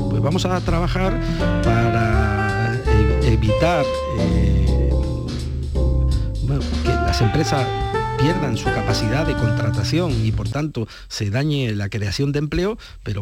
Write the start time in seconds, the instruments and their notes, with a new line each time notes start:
Already playing: upright bass A1, upright piano C#3 D3 G3 C#4 F#4 A4 B4 D5
0.31 closed hi-hat
0.55 snare
0.67 upright bass E1, open hi-hat
1.04 alto saxophone E4, mid tom
1.16 mid tom
1.28 mid tom
1.39 upright bass G1, upright piano F3 A3 D4 G4 C5, alto saxophone D4, kick, crash
1.63 alto saxophone F4, kick, ride
1.76 upright bass F1
2.00 open hi-hat
2.12 upright bass D2, alto saxophone G4, open hi-hat
2.38 alto saxophone G4
2.48 upright bass A1, closed hi-hat
2.72 open hi-hat
2.85 upright bass C2, alto saxophone A4, open hi-hat
3.09 upright piano E3 A3 D4 G4 C5
3.21 snare, closed hi-hat
3.45 upright bass A1, alto saxophone C5, kick, open hi-hat
3.58 upright bass D2, alto saxophone C5, open hi-hat
3.81 snare
3.94 closed hi-hat
4.17 upright piano F3 B3 E4 A4 D5, snare, open hi-hat
4.30 upright bass C2, open hi-hat
4.67 upright piano D#3 G#3 C#4 F#4 B4, closed hi-hat
4.90 upright piano E3 A3 D4 G4 C5, open hi-hat
5.03 upright bass D2, open hi-hat
5.27 snare
5.39 closed hi-hat
5.63 open hi-hat
5.75 upright bass C2, upright piano E3 A3 D4 G4 C5, open hi-hat
6.11 upright bass G#1, closed hi-hat
6.35 open hi-hat
6.48 upright bass D2
6.60 snare
6.72 snare
6.84 alto saxophone F4, snare
7.08 kick, crash
7.21 upright bass A1, alto saxophone G4
7.47 alto saxophone G4
7.57 snare, closed hi-hat
7.80 kick, open hi-hat
7.93 upright bass E1, alto saxophone A4, open hi-hat
8.18 alto saxophone A4
8.29 upright piano D3 G3 C#4 F#4 A4, closed hi-hat
8.53 open hi-hat
8.65 upright bass A1, upright piano E3 A3 D4 G4 B4, alto saxophone G4, open hi-hat
8.89 alto saxophone D4, snare
9.01 closed hi-hat
9.25 kick, open hi-hat
9.37 upright bass E1, open hi-hat
9.73 closed hi-hat
9.97 open hi-hat
10.10 upright bass A1, snare, open hi-hat
10.33 kick
10.45 closed hi-hat